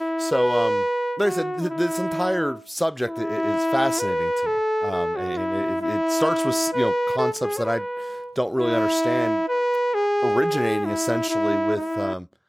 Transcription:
Already playing: E4
0.32 B4
1.25 F#4
1.62 D#4
1.70 E4
3.08 E4
3.99 B4
4.47 A4
4.92 A4
5.16 F#4
5.37 E4
5.82 E4
6.73 B4
7.19 A4
7.42 G#4
7.57 C#5
7.64 B4
8.57 E4
9.48 B4
9.94 G#4
10.41 G#4
10.85 E4
11.30 E4
11.77 E4

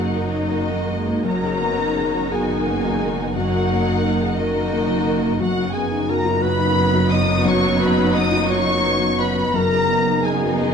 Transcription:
Already playing: F#1 F#2 F#3 A#3 D#4 F#4 A#4 F#5
0.00 G#4
0.14 F#3 A#3 D#4 A#4 D#5
0.19 F#4
0.32 D#4
0.51 D#3 A#3
0.70 F#3
0.89 G#3 A#4
1.07 A#3
1.24 F#1 F#2 F#3 C#4 D#4 F#4 A#4 A#5
1.44 G#4
1.60 F#3 B3
1.78 D#4
1.95 D#3 G#4
2.14 F#4
2.29 B3 D#4 G#4 G#5
2.49 D#4
2.65 A#3 B3
2.85 F#3
3.00 G#3 G#4
3.20 B3
3.34 F#2 F#3 A#3 D#4 F#4 A#4 F#5
3.53 A#4
3.70 F#3 A#3
3.89 D#4
4.04 D#3 A#4
4.21 G#4
4.37 D#3 A#3 D#4 F#4 A#4 D#5
4.56 D#4
4.73 A#3
4.90 F#3
5.06 A#4
5.23 A#3
5.39 F#1 F#2 F#3 B3 D#4 F#4 F#5
5.57 F#4
5.74 B3 G#4 G#5
5.92 D#4
6.09 F#4 A#4 A#5
6.25 F4
6.42 F#4 B4 B5
6.58 D#4
6.76 B3
6.94 F#3
7.11 F#4 D#5 D#6
7.28 B3
7.45 F#2 C#5 C#6
7.62 F#4
7.80 B3 B4 B5
7.97 D#4
8.13 F#4 D#5 D#6
8.32 F4
8.48 F#4 C#5 C#6
8.66 D#4
8.82 B3
9.00 F#3
9.17 F#4 B4 B5
9.36 B3
9.53 F#1 F#2 D#3 B3 D#4 G#4 A#4 A#5
9.71 G#4
9.88 B3
10.05 D#4
10.24 G#4 G#5
10.41 F#4
10.60 D#4 G#4 D#5

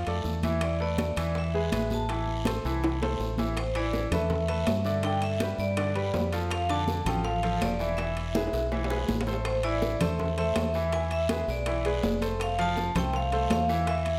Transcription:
0.06 F2 A3 A4 D5, high bongo, high conga, high timbale
0.24 E2, high bongo, low bongo, high conga, short guiro
0.42 E3 E4 E5, high bongo, high conga, high timbale, short guiro
0.61 D5, high bongo, high conga, high timbale, long guiro
0.80 A3 A4 B4 D5, high conga
0.98 high bongo, high conga, high timbale, short guiro
1.16 E2 E3 E4 E5, high bongo, high timbale, short guiro
1.35 E5, high bongo, high conga, long guiro
1.54 G#3 G#4 B4, high bongo, high conga
1.72 A1 G#3 G#4 B4, high bongo, low bongo, high conga, high timbale, short guiro
1.90 A5, high bongo, high conga, short guiro
2.09 E3 E4 E5, high bongo, high conga, high timbale, long guiro
2.27 high conga
2.45 A3 A4 C5, high bongo, high conga, high timbale, short guiro
2.65 C2 E3 E4 E5, high bongo, short guiro
2.83 high bongo, high conga, high timbale, long guiro
3.01 A3 A4 C5, high bongo, high conga, low timbale
3.19 A1, high bongo, low bongo, high conga, short guiro
3.38 E3 E4 E5, high bongo, high conga, low timbale, short guiro
3.56 C5, high bongo, high conga, high timbale, long guiro
3.75 E3 E4 D5 E5, high conga, high timbale
3.93 high bongo, high conga, low timbale, short guiro
4.11 E2 A3 A4 B4 E5, high bongo, high conga, low conga, high timbale, short guiro
4.30 high bongo, high conga, low conga, long guiro
4.48 A3 A4 B4 E5, high bongo, high conga, high timbale
4.67 G2, high bongo, low bongo, high conga, high timbale, low timbale, short guiro
4.85 D3 D4 D5, high bongo, high conga, short guiro
5.03 D3 D4 D5 G5, high bongo, high conga, high timbale, long guiro
5.22 E5, high conga, high timbale
5.40 G3 G4 B4, high bongo, high conga, high timbale, low timbale, short guiro
5.58 G2 D5, high bongo, high conga, short guiro
5.77 D3 D4 D5, high bongo, high conga, high timbale, long guiro
5.95 G3 G4 B4, high bongo, high conga, high timbale
6.14 F2, high bongo, low bongo, high conga, low timbale, short guiro
6.33 F3 F4 A4, high bongo, high conga, high timbale, short guiro
6.51 F5, high bongo, high conga, high timbale, long guiro
6.69 D3 D4 D5 A5, high conga, high timbale
6.88 high bongo, high conga, low timbale, short guiro
7.05 A1 F3 F4 A4 G5, high bongo, high conga, low conga, high timbale, short guiro
7.24 F5, high bongo, high conga, long guiro
7.43 F3 F4 A4, high bongo, high conga, high timbale
7.61 E1 D5, high bongo, low bongo, high conga, high timbale, low timbale, short guiro
7.79 E3 E4 E5, high bongo, high conga, short guiro
7.97 E3 E4 E5, high bongo, high conga, high timbale, long guiro
8.17 high conga, high timbale
8.35 G#3 G#4 B4 E5, high bongo, high conga, high timbale, short guiro
8.47 high timbale
8.53 B1, high bongo, high conga, short guiro
8.72 E3 E4 E5, low bongo, high conga, low timbale, long guiro
8.84 low timbale
8.90 G#3 G#4 B4, low bongo, high conga
8.96 low timbale
9.08 A1, low bongo, high conga, low timbale, short guiro
9.21 low timbale
9.27 A3 A4 C5, low bongo, high conga, short guiro
9.33 low timbale
9.45 C5, high bongo, high conga, high timbale, long guiro
9.63 E3 E4 D5 E5, high conga, high timbale
9.82 high bongo, high conga, low timbale, short guiro
10.00 E2 A3 A4 C5 E5, high conga, low conga, high timbale, short guiro
10.19 high bongo, high conga, low conga, long guiro
10.38 A3 A4 C5 E5, high bongo, high conga, high timbale
10.56 E2, high bongo, low bongo, high conga, high timbale, low timbale, short guiro
10.74 E3 E4 E5, high bongo, high conga, short guiro
10.92 E3 E4 E5 G#5, high bongo, high conga, high timbale, long guiro
11.11 E5, high conga, high timbale
11.29 G#3 G#4 B4, high bongo, high conga, high timbale, low timbale, short guiro
11.48 B1 D5, high bongo, high conga, short guiro
11.66 E3 E4 E5, high bongo, high conga, high timbale, long guiro
11.85 G#3 G#4 B4, high bongo, high conga, high timbale
12.03 F1, high bongo, low bongo, high conga, low timbale, short guiro
12.22 A3 A4 C5, high bongo, high conga, high timbale, short guiro
12.40 F5, high bongo, high conga, high timbale, long guiro
12.59 F3 F4 F5 A5, high conga, high timbale
12.76 high bongo, high conga, low timbale, short guiro
12.95 C2 A3 A4 C5 G5, high conga, low conga, high timbale, short guiro
13.13 F5, high bongo, high conga, long guiro
13.32 A3 A4 C5, high bongo, high conga, high timbale
13.50 E2 F5, high bongo, low bongo, high conga, high timbale, low timbale, short guiro
13.69 E3 E4 E5, high bongo, high conga, short guiro
13.87 E3 E4 E5, high bongo, high conga, high timbale, long guiro
14.06 high conga, high timbale

